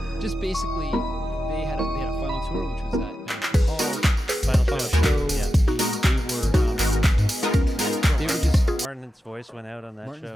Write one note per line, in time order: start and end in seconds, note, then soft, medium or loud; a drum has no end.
0.00 3.04 D#1 medium
0.00 0.89 G3 medium
0.00 0.89 B3 medium
0.00 0.90 C#4 medium
0.00 0.90 E4 medium
0.00 3.00 E4 medium
0.00 0.90 A#4 loud
0.00 3.00 C#5 medium
0.00 3.04 D#5 medium
0.00 3.00 G5 medium
0.00 3.04 G5 medium
0.00 3.04 D#6 medium
0.54 0.63 C#6 medium
0.68 0.75 C#6 medium
0.93 1.06 G3 loud
0.93 1.06 B3 medium
0.93 1.06 C#4 medium
0.93 1.06 E4 medium
0.93 1.06 A#4 loud
0.93 1.00 B5 medium
1.04 1.13 B5 medium
1.79 1.94 G3 medium
1.79 1.94 B3 medium
1.79 1.94 C#4 medium
1.79 1.94 E4 medium
1.79 1.95 A#4 loud
1.79 1.95 C#6 medium
2.29 3.00 B5 medium
2.54 2.76 G3 medium
2.54 2.76 B3 medium
2.54 2.76 C#4 medium
2.54 2.76 E4 medium
2.54 2.76 A#4 medium
2.93 3.04 G3 loud
2.93 3.04 B3 medium
2.93 3.04 C#4 medium
2.93 3.04 E4 medium
2.93 3.04 A#4 loud
3.29 clap medium
3.43 clap medium
3.54 3.64 G#1 loud
3.54 8.85 B3 medium
3.54 7.25 G#4 medium
3.54 3.75 G#4 medium
3.54 3.75 B4 loud
3.54 8.85 D#5 medium
3.54 5.52 F#5 medium
3.54 kick loud
3.54 closed hi-hat medium
3.54 crash loud
3.54 ride medium
3.54 tambourine medium
3.68 tambourine soft
3.79 4.89 G#3 medium
3.79 4.89 B3 medium
3.79 4.90 D#4 medium
3.79 4.90 F#4 medium
3.79 4.90 A#4 loud
3.79 open hi-hat loud
3.79 ride medium
3.79 tambourine loud
3.93 snare medium
3.93 closed hi-hat medium
3.93 tambourine soft
4.04 kick loud
4.04 snare loud
4.04 clap loud
4.04 closed hi-hat medium
4.04 ride medium
4.04 tambourine medium
4.17 tambourine soft
4.29 4.50 G#4 medium
4.29 4.50 B4 loud
4.29 clap medium
4.29 open hi-hat medium
4.29 ride medium
4.29 tambourine loud
4.43 4.51 G#1 medium
4.43 closed hi-hat medium
4.43 ride soft
4.43 tambourine soft
4.54 kick loud
4.54 cross-stick medium
4.54 closed hi-hat medium
4.54 ride medium
4.54 tambourine medium
4.68 4.87 F#4 medium
4.68 4.87 A#4 medium
4.68 tambourine soft
4.79 open hi-hat loud
4.79 ride medium
4.79 tambourine medium
4.93 5.10 D#2 medium
4.93 5.06 G#3 loud
4.93 5.06 B3 medium
4.93 5.06 D#4 medium
4.93 5.06 F#4 medium
4.93 5.06 A#4 loud
4.93 closed hi-hat medium
4.93 tambourine soft
5.04 5.25 F#4 medium
5.04 5.25 A#4 medium
5.04 kick loud
5.04 snare loud
5.04 clap loud
5.04 closed hi-hat medium
5.04 ride medium
5.04 tambourine medium
5.18 5.26 D#1 loud
5.18 tambourine soft
5.29 5.48 D#1 loud
5.29 open hi-hat loud
5.29 ride medium
5.29 tambourine medium
5.43 closed hi-hat medium
5.43 tambourine soft
5.54 5.64 G#1 loud
5.54 7.27 G#5 medium
5.54 kick loud
5.54 closed hi-hat medium
5.54 ride medium
5.54 tambourine medium
5.68 5.94 D#4 medium
5.68 5.94 F#4 loud
5.68 snare soft
5.68 tambourine soft
5.79 5.94 G#3 loud
5.79 5.94 B3 medium
5.79 5.94 D#4 medium
5.79 5.94 F#4 medium
5.79 5.95 A#4 loud
5.79 open hi-hat loud
5.79 ride medium
5.79 tambourine loud
5.93 closed hi-hat medium
5.93 tambourine soft
6.04 kick loud
6.04 snare loud
6.04 clap loud
6.04 closed hi-hat medium
6.04 ride medium
6.04 tambourine medium
6.17 tambourine soft
6.29 open hi-hat loud
6.29 ride medium
6.29 tambourine loud
6.43 6.51 G#1 medium
6.43 closed hi-hat medium
6.43 tambourine soft
6.54 6.76 G#3 medium
6.54 6.76 B3 medium
6.54 7.45 D#4 medium
6.54 6.76 D#4 medium
6.54 7.45 F#4 loud
6.54 6.76 F#4 medium
6.54 6.76 A#4 medium
6.54 kick loud
6.54 cross-stick medium
6.54 closed hi-hat medium
6.54 ride medium
6.54 tambourine medium
6.68 tambourine soft
6.79 7.17 G#1 loud
6.79 6.94 G#3 medium
6.79 6.94 B3 medium
6.79 6.94 D#4 medium
6.79 6.95 F#4 medium
6.79 6.95 A#4 loud
6.79 clap medium
6.79 open hi-hat loud
6.79 ride medium
6.79 tambourine loud
6.92 closed hi-hat medium
6.92 tambourine soft
7.04 kick loud
7.04 snare loud
7.04 clap loud
7.04 closed hi-hat medium
7.04 ride medium
7.04 tambourine medium
7.18 7.26 G#2 medium
7.18 ride soft
7.18 tambourine soft
7.29 8.85 A#4 medium
7.29 8.85 F5 medium
7.29 open hi-hat loud
7.29 ride medium
7.29 tambourine loud
7.43 7.76 G#3 loud
7.43 7.76 B3 loud
7.43 7.76 D#4 medium
7.43 7.76 F4 medium
7.43 7.77 A#4 loud
7.43 closed hi-hat medium
7.43 tambourine soft
7.54 7.64 C#2 loud
7.54 7.75 C#4 medium
7.54 7.75 A#4 loud
7.54 kick loud
7.54 closed hi-hat medium
7.54 ride medium
7.54 tambourine soft
7.67 tambourine soft
7.79 8.85 G#3 loud
7.79 8.85 B3 medium
7.79 8.85 D#4 medium
7.79 8.85 F4 medium
7.79 8.85 A#4 loud
7.79 open hi-hat loud
7.79 ride medium
7.79 tambourine medium
7.93 snare medium
7.93 closed hi-hat medium
7.93 tambourine soft
8.04 kick loud
8.04 snare loud
8.04 clap loud
8.04 closed hi-hat medium
8.04 ride loud
8.04 tambourine medium
8.18 tambourine soft
8.29 8.50 C#4 medium
8.29 8.50 A#4 loud
8.29 clap medium
8.29 open hi-hat loud
8.29 ride medium
8.29 tambourine loud
8.43 8.51 C#2 medium
8.43 closed hi-hat medium
8.43 ride soft
8.43 tambourine soft
8.54 kick loud
8.54 cross-stick medium
8.54 closed hi-hat medium
8.54 ride medium
8.54 tambourine medium
8.67 8.85 F4 medium
8.67 8.85 G#4 medium
8.67 tambourine soft
8.79 open hi-hat loud
8.79 ride medium
8.79 tambourine medium